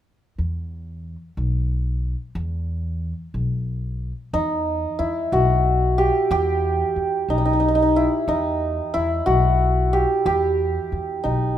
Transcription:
0.38 E2
1.37 B1
2.35 E2
3.34 B1
4.33 E2 D#4
4.99 E2 E4
5.32 B1 F#4
5.98 G4
6.31 E2 G4
6.96 E2
7.28 B1 D#4
7.38 D#4
7.45 D#4
7.53 D#4
7.60 D#4
7.68 D#4
7.75 D#4
7.82 D#4
7.96 E4
8.28 E2 D#4
8.94 E2 E4
9.26 B1 F#4
9.93 G4
10.26 E2 G4
10.92 E2
11.24 B1 D#4

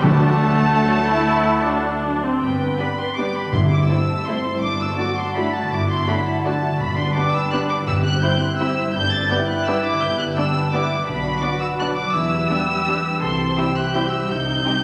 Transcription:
Already playing: D3 A3 D4
0.00 D2 D3 A3 D4 F#4
0.04 D2 A4 F#5 A5
0.42 F#3 A3 D4
0.84 F#3 D4
1.04 E4
1.62 F#3 D4
2.05 F#3 D4
2.24 C4
2.42 G1 G2 B4 G5
2.51 B3
2.59 D4
2.69 G4
2.78 G3 B3 D4 G4 B4 D5 B5
2.88 D5
2.98 G5 C6
3.07 D5
3.16 G3 B3 D4 G4 B4 D5 D6
3.27 G4
3.35 D4 B5
3.45 D3
3.52 G1 G2 E4 C6
3.62 C4
3.70 E4 D6
3.80 A4
3.87 A3 C4 E4 A4 C5 E6
3.99 E5
4.09 A5
4.18 E5
4.27 A3 C4 E4 A4 C5 C6
4.36 A4
4.45 E4
4.54 G3
4.62 G1 G2 D4 D6
4.71 D4
4.79 F#4 E6
4.88 A4
4.98 F#3 A3 D4 F#4 A4 D5 D6
5.08 F#5
5.18 A5 C6
5.26 F#5
5.35 F#3 A3 D4 E4 F#4 A4 D5 B5
5.45 A4
5.53 F#4 A5
5.62 D3
5.70 G1 G2 D6
5.79 D4
5.88 F#4 C6
5.97 A4
6.06 F#3 A3 D4 F#4 A4 D5 B5
6.16 F#5
6.26 A5
6.36 F#5
6.44 F#3 A3 D4 F#4 A4 D5 A5
6.53 A4
6.62 F#4
6.71 D3
6.79 G1 G2 D4 B5
6.88 D4
6.96 G4 C6
7.05 B4
7.15 G3 B3 D4 G4 D5 D6
7.24 G5
7.33 B5 E6
7.43 G5
7.51 G3 B3 D4 G4 D5 F#6
7.60 B4
7.70 G4 D6
7.78 D3
7.86 G1 G2 G4 E6
7.95 C4
8.04 G4 F#6
8.13 C5
8.22 G3 C4 E4 G4 C5 G6
8.31 G5
8.40 C6 F#6
8.50 G5
8.59 G3 C4 E4 G4 C5 E6
8.69 G4
8.78 C4
8.87 G3
8.94 G1 G2 D4 G6
9.03 D4
9.12 G4 A6
9.21 B4
9.30 G3 B3 D4 E4 G4 D5 G6
9.38 G5
9.47 B5 F#6
9.56 G5
9.65 G3 B3 D4 G4 D5 E6
9.75 B4
9.84 G4 D6
9.93 D3
10.01 G1 G2 G6
10.09 D4
10.18 G4 F#6
10.26 B4
10.36 G3 B3 D4 G4 D5 E6
10.46 G5
10.55 B5
10.64 G5
10.72 G3 B3 D4 E4 G4 D5 D6
10.81 B4
10.90 G4
10.98 D3
11.07 B1 B2 D4 B5
11.15 D4
11.24 F#4
11.32 B4
11.41 F#3 B3 D4 F#4 D5 D6
11.51 F#5
11.60 B5 E6
11.69 F#5
11.79 F#3 B3 D4 F#4 D5 F#6
11.87 B4
11.96 F#4 D6
12.05 F#3
12.13 E2 E3 E4 E6
12.22 D4
12.30 G4
12.39 B4
12.48 G3 B3 D4 G4 D5 E5
12.57 G5
12.66 B5
12.76 G5
12.85 G3 B3 D4 G4 D5 E5
12.95 B4
13.04 G4
13.13 B3
13.21 C2 C3 A4 C6
13.30 E4
13.38 G4
13.48 C5
13.57 G3 C4 E4 G4 E5 G5 E6
13.66 G5
13.76 C6 F#6
13.85 G5
13.93 G3 C4 E4 G4 E5 G5 G6
14.03 C5
14.12 G4 E6
14.21 G3
14.29 C2 C3 D#4 G6
14.38 D#4
14.48 G4
14.56 C5
14.65 G3 C4 D#4 G4 D#5 G5
14.75 G5

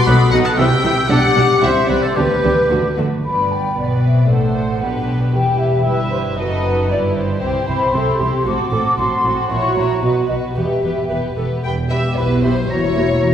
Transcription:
Already playing: F#4
0.06 B1 B2 F#3 B3 D#4 A4 F#5 B5 D#6
0.32 B1 B2 F#3 B3 D#4 A4 D#5 F#5
0.45 F#5 A5
0.56 C2 C3 E3 C4 E4 G4 E5 G5 E6
0.83 C2 C3 E3 C4 E4 G4
1.08 B1 B2 G3 D4 G4 D5 F#5 D6
1.35 B1 B2 G3 D4 G4
1.62 C2 C3 G3 C4 E4 G4 C5 E5 C6
1.88 C2 C3 G3 C4 E4 G4 B4 D5
2.02 A4 C5
2.16 D2 D3 G3 B3 D4 G4 B4 D6
2.43 D2 D3 G3 B3 D4 G4
2.70 D2 D3 A3 D4 F#4
2.97 D2 D3 A3 D4 F#4
3.24 G1 G2 B3 B4 D5 B5
3.52 G5
3.77 B1 B2 B3 B4 D5
4.04 C4 E5
4.30 A1 A2 D4 A4 C5 F#5
4.56 C5
4.82 B1 B2 D4 G4 B4
5.34 E1 E2 E4 G4 B4 G5
5.59 E5
5.85 G1 G2 E4 G4 B4 E5
6.11 C5
6.38 F#1 F#2 D#4 F#4 A4 B4 D#5
6.90 G1 G2 E4 G4 D5
7.16 C5
7.41 C2 C3 C4 E4 G4 G5
7.67 C2 C3 C4 E4 G4 B5
7.93 C2 C3 C4 E4 G4 A4 C6
8.19 C2 C3 C4 E4 G4
8.45 A1 A2 C4 F#4 A4 D6
8.72 A1 A2 C4 F#4 A4
8.97 A1 A2 C4 F#4 A4 C6
9.24 A1 A2 C4 F#4 A4
9.50 A#1 A#2 E4 F#4 C#5 C#6
9.75 A#1 A#2 E4 F#4 C#5 A#5
10.02 B1 B2 B3 F#4 B4 D#5
10.28 B1 B2 B3 F#4 B4 D#5
10.55 E1 E2 B3 G4 B4 E5
10.84 E1 E2 B3 G4 B4
11.10 E1 E2 B3 G4 B4
11.37 E1 E2 B3 G4 A4 B4
11.63 E1 E2 B3 G4 B4 G5 B5
11.90 B3 G4 E5 B5
12.17 B1 B2 E4 G4 B4 B5
12.43 B3 E4 G4 C5 B5
12.69 E1 E2 A#3 E4 F#4 C#5 A#5
12.96 A#3 F#4 A#5
13.23 E1 E2 F#4 A#5

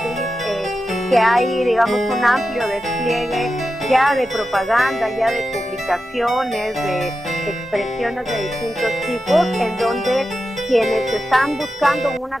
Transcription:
Already playing: E3 A4
0.16 C#5
0.39 B4
0.64 G4
0.88 F#3 A4
1.12 G4
1.37 F#4
1.85 G#3 G#4
2.10 F#4
2.36 E4
2.60 A4
2.83 E3 G#4
3.09 E4
3.31 D3 F#4
3.59 E4
3.80 C#3 A4
4.06 C#5
4.30 B4
4.54 C#5
4.77 C3 E5
5.27 C5
5.53 D5
5.78 E5
6.28 F#5
6.52 D5
6.75 D3 E5
7.01 D5
7.25 E3 C5
7.74 C3
8.26 D3 B4
8.52 D5
8.76 E3 C5
9.02 A4
9.26 F#3 B4
9.53 A4
9.78 G3 G4
10.04 B4
10.30 A4
10.57 B4
10.81 C3 C5
11.07 B4
11.33 A4
11.60 B4
11.83 E3 C5

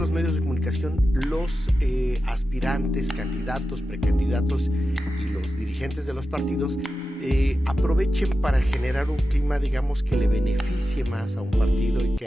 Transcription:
Already playing: D#2 F3 A#3 D4 D#4 G4
0.28 closed hi-hat
0.75 closed hi-hat
0.98 D1, kick
1.21 finger snap, closed hi-hat
1.69 D#1, kick, closed hi-hat
2.15 closed hi-hat
2.62 F3 A#3 D4 D#4 G4, closed hi-hat
3.09 finger snap, closed hi-hat
3.56 closed hi-hat
4.03 C#2 F3 C4 C#4 D#4 G#4, kick, closed hi-hat
4.50 closed hi-hat
4.96 finger snap, closed hi-hat
5.44 closed hi-hat
5.91 closed hi-hat
6.36 F3 C4 C#4 D#4 G#4, closed hi-hat
6.84 finger snap, closed hi-hat
7.31 C#2, kick, closed hi-hat
7.77 G1 G3 B3 D4 F#4 A4, kick, closed hi-hat
8.25 closed hi-hat
8.48 B1, kick
8.72 finger snap, closed hi-hat
9.19 G1, kick, closed hi-hat
9.65 closed hi-hat
10.12 G1 G3 B3 D4 F#4 B4, kick, closed hi-hat
10.59 finger snap, closed hi-hat
11.06 G2, closed hi-hat
11.53 F1 G3 C4 E4 F4 A4, kick, closed hi-hat, crash
12.00 closed hi-hat

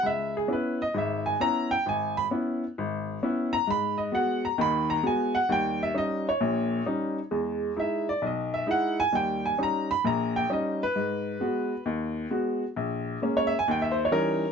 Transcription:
0.03 C#2 E5
0.37 G#4
0.48 B3 C#4 E4
0.53 B4
0.82 D#5
0.94 G#1 G#2 E5
1.26 G#5
1.40 B3 C#4 E4 A#5
1.71 G5
1.86 G#1 G#5
2.17 B5
2.31 B3 C#4 E4
2.78 G#1
3.23 B3 C#4 E4
3.53 A#5
3.67 G#2 B5
3.98 D#5
4.12 G#3 B3 F#4 F#5
4.45 A#5
4.58 D#2 D#3 B5
4.90 A#5
5.03 G#3 B3 F#4 G#5
5.35 F#5
5.49 D#2 G3 G5
5.83 E5
5.94 G3 C#4 D#4 D#5
6.29 C#5
6.41 A#1 A#2
6.86 G3 C#4 D#4
7.31 E2 G#3
7.76 G#3 D#4 E4 E5
8.09 D5
8.22 B1
8.26 D#5
8.54 E5
8.66 G#3 D#4 E4
8.71 F#5
9.00 G#5
9.13 D#2 G3 G5
9.45 G#5
9.58 G3 C#4 D#4
9.63 A#5
9.91 B5
10.04 A#1 A#2 A#5
10.36 G5
10.50 G3 C#4 D#4 D#5
10.83 B4
10.96 G#2
11.40 G#3 B3 F#4
11.86 D#2
12.30 G#3 B3 F#4
12.76 A#1
13.22 G#3 A#3 C#4
13.37 C#5
13.47 E5
13.59 G#5
13.68 D#2 G5
13.82 E5
13.92 C5
14.05 C#5
14.12 E3 G3 C#4 D#4 A#4

